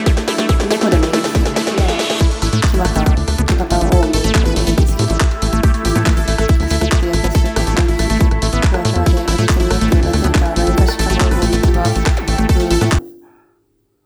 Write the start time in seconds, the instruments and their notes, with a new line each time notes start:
Already playing: synth drone A3 D4, analog synth pad E4 A4 E5, riser
0.06 acid bass A3, wobble bass C4, supersaw synth E4, kick, snare, closed hi-hat
0.17 supersaw synth A3, snare, closed hi-hat
0.28 acid bass A3, supersaw synth E4, snare, open hi-hat
0.38 acid bass A3, supersaw synth A3, snare, closed hi-hat
0.49 acid bass A3, wobble bass C4, supersaw synth E4, kick, snare, closed hi-hat
0.60 supersaw synth A3, snare, closed hi-hat
0.71 acid bass A3, wobble bass C4, supersaw synth E4, snare, open hi-hat
0.81 supersaw synth A3, snare, closed hi-hat
0.92 acid bass A3, wobble bass C4, supersaw synth E4, kick, snare, closed hi-hat
1.03 supersaw synth A3, snare, closed hi-hat
1.13 acid bass A3, wobble bass C4, supersaw synth E4, snare, open hi-hat
1.24 supersaw synth A3, snare, open hi-hat
1.35 acid bass A3, wobble bass C4, supersaw synth E4, kick, snare, closed hi-hat, reverse cymbal
1.46 supersaw synth A3, snare, closed hi-hat
1.56 acid bass A3, wobble bass C4, supersaw synth E4, snare, open hi-hat
1.67 supersaw synth A3, snare, closed hi-hat
1.78 acid bass A3, wobble bass C4, supersaw synth E4, kick, snare, closed hi-hat
1.88 supersaw synth A3, snare, closed hi-hat
1.99 acid bass A3, wobble bass C4, supersaw synth E4, snare, open hi-hat
2.10 supersaw synth A3, snare, closed hi-hat
2.20 synth drone A3 E4, acid bass A3, analog synth pad E4, supersaw synth E4, kick, closed hi-hat, crash
2.31 supersaw synth A3, closed hi-hat
2.42 analog synth bass A1, acid bass A3, supersaw synth E4, cross-stick, open hi-hat
2.49 analog synth bass A2, acid bass A3, supersaw synth A3, analog synth pad A4 E5, closed hi-hat
2.63 supersaw synth A3, acid bass E4, kick, clap, closed hi-hat
2.74 analog synth bass A1, supersaw synth E4, closed hi-hat
2.85 analog synth bass A1, acid bass A3, supersaw synth A3, cross-stick, open hi-hat
2.96 analog synth bass A1, acid bass A3, supersaw synth A3, wobble bass C4, closed hi-hat
3.06 acid bass A3, wobble bass C4, supersaw synth D4, kick, closed hi-hat
3.17 analog synth bass D2, open hi-hat
3.28 analog synth bass D2, wobble bass A3, acid bass A3, cross-stick, open hi-hat
3.38 analog synth bass D2, wobble bass A3, acid bass B3, closed hi-hat
3.49 acid bass A3, kick, clap, closed hi-hat
3.60 cross-stick, closed hi-hat
3.71 analog synth bass A1, acid bass A3, open hi-hat
3.81 analog synth bass A1, acid bass A3, closed hi-hat
3.92 acid bass E4, supersaw synth A4, kick, closed hi-hat
4.03 supersaw synth A3, cross-stick, closed hi-hat
4.13 analog synth bass A1, acid bass A3, supersaw synth A4, open hi-hat
4.24 analog synth bass A1, wobble bass E3, supersaw synth A3, acid bass A3, closed hi-hat
4.35 acid bass A3, supersaw synth A3, kick, clap, closed hi-hat
4.46 analog synth bass A1, supersaw synth B4, cross-stick, closed hi-hat
4.56 analog synth bass A1, acid bass A3, supersaw synth A3, open hi-hat
4.67 analog synth bass A1, wobble bass G3, supersaw synth A3, acid bass B3, open hi-hat
4.78 acid bass A3, supersaw synth G4, kick, cross-stick, closed hi-hat
4.88 analog synth bass A1, closed hi-hat
4.99 analog synth bass A2, acid bass A3, open hi-hat
5.10 analog synth bass A1, acid bass A3, closed hi-hat
5.21 acid bass E4, kick, cross-stick, clap, closed hi-hat
5.31 closed hi-hat
5.42 analog synth bass A1, acid bass A3, open hi-hat
5.53 analog synth bass A1, acid bass A3, closed hi-hat
5.63 acid bass A3, supersaw synth G4, kick, cross-stick, closed hi-hat
5.74 supersaw synth A3, closed hi-hat
5.85 analog synth bass A1, acid bass A3, supersaw synth G4, open hi-hat
5.96 analog synth bass A2, supersaw synth A3, acid bass B3, cross-stick, closed hi-hat
6.06 acid bass A3, supersaw synth A3, kick, clap, closed hi-hat
6.17 analog synth bass A1, supersaw synth A4, closed hi-hat
6.28 analog synth bass A1, acid bass A3, supersaw synth A3, open hi-hat
6.38 analog synth bass A1, supersaw synth A3, acid bass A3, cross-stick, closed hi-hat
6.49 acid bass E4, supersaw synth E4, kick, closed hi-hat
6.60 analog synth bass D2, open hi-hat
6.71 analog synth bass D2, acid bass A3, open hi-hat
6.81 analog synth bass D2, acid bass A3, cross-stick, closed hi-hat
6.92 acid bass A3, kick, clap, closed hi-hat
7.03 closed hi-hat
7.13 analog synth bass A1, acid bass A3, cross-stick, open hi-hat
7.24 analog synth bass A1, acid bass B3, closed hi-hat
7.35 acid bass A3, supersaw synth A4, kick, closed hi-hat
7.46 supersaw synth A3, closed hi-hat
7.56 analog synth bass A1, acid bass A3, supersaw synth G4, cross-stick, open hi-hat
7.67 analog synth bass A1, supersaw synth A3, acid bass A3, closed hi-hat
7.78 supersaw synth A3, acid bass E4, kick, clap, closed hi-hat
7.88 analog synth bass A1, supersaw synth E4, closed hi-hat
7.99 analog synth bass A1, supersaw synth A3, acid bass A3, cross-stick, open hi-hat
8.10 analog synth bass A1, supersaw synth A3, acid bass A3, open hi-hat
8.21 acid bass A3, supersaw synth E4, kick, closed hi-hat
8.31 analog synth bass A1, cross-stick, closed hi-hat
8.42 analog synth bass A1, acid bass A3, open hi-hat
8.53 analog synth bass A1, acid bass B3, closed hi-hat
8.63 acid bass E4, kick, clap, closed hi-hat
8.74 acid bass A3, cross-stick, closed hi-hat
8.85 analog synth bass A2, acid bass A3, open hi-hat
8.96 analog synth bass E2, closed hi-hat
9.06 acid bass A3, supersaw synth E4, synth drone A4, kick, closed hi-hat
9.17 supersaw synth A3, closed hi-hat
9.28 analog synth bass A1, acid bass A3, supersaw synth E4, cross-stick, open hi-hat
9.36 analog synth bass A2, supersaw synth A3, acid bass A3, analog synth pad G5, closed hi-hat
9.49 supersaw synth A3, acid bass E4, kick, clap, closed hi-hat
9.60 analog synth bass A1, supersaw synth E4, closed hi-hat
9.71 analog synth bass A1, supersaw synth A3, acid bass A3, cross-stick, open hi-hat
9.81 analog synth bass A1, supersaw synth A3, acid bass A3, wobble bass C4, closed hi-hat
9.92 acid bass A3, wobble bass C4, supersaw synth D4, kick, closed hi-hat
10.03 analog synth bass D2, open hi-hat
10.13 analog synth bass D2, wobble bass A3, acid bass A3, cross-stick, open hi-hat
10.24 analog synth bass D2, wobble bass A3, acid bass B3, closed hi-hat
10.35 acid bass A3, kick, clap, closed hi-hat
10.46 cross-stick, closed hi-hat
10.56 analog synth bass A1, acid bass A3, open hi-hat
10.67 analog synth bass A1, acid bass A3, closed hi-hat
10.78 wobble bass D4, acid bass E4, supersaw synth A4, kick, closed hi-hat
10.88 supersaw synth A3, wobble bass D4, cross-stick, closed hi-hat
10.99 analog synth bass A1, acid bass A3, supersaw synth A4, open hi-hat
11.10 analog synth bass A1, supersaw synth A3, acid bass A3, closed hi-hat
11.21 supersaw synth A3, acid bass A3, wobble bass C4, kick, clap, closed hi-hat
11.31 analog synth bass A1, wobble bass C4, supersaw synth B4, cross-stick, closed hi-hat
11.42 analog synth bass A1, supersaw synth A3, acid bass A3, open hi-hat
11.53 analog synth bass A1, supersaw synth A3, acid bass B3, open hi-hat
11.63 acid bass A3, wobble bass C4, supersaw synth G4, kick, cross-stick, closed hi-hat
11.74 analog synth bass A1, wobble bass C4, closed hi-hat
11.85 analog synth bass A2, acid bass A3, open hi-hat
11.96 analog synth bass A1, acid bass A3, closed hi-hat
12.06 acid bass E4, kick, cross-stick, clap, closed hi-hat
12.17 closed hi-hat, zap
12.28 analog synth bass A1, acid bass A3, open hi-hat
12.38 analog synth bass A1, acid bass A3, closed hi-hat
12.49 supersaw synth A4, kick, cross-stick, closed hi-hat
12.60 supersaw synth A3, closed hi-hat
12.71 analog synth bass A1, acid bass A3, supersaw synth A4, open hi-hat
12.81 analog synth bass A2, supersaw synth A3, acid bass B3, cross-stick, closed hi-hat
12.92 supersaw synth A3, acid bass A3, kick, clap, closed hi-hat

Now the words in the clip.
猫でもいいですよ。まあ、キバタン、キバタンオウムでもいいですけど、うん、賢くて優しくて大きくてふわふわで私によく懐いた何かしかの動物が、うん、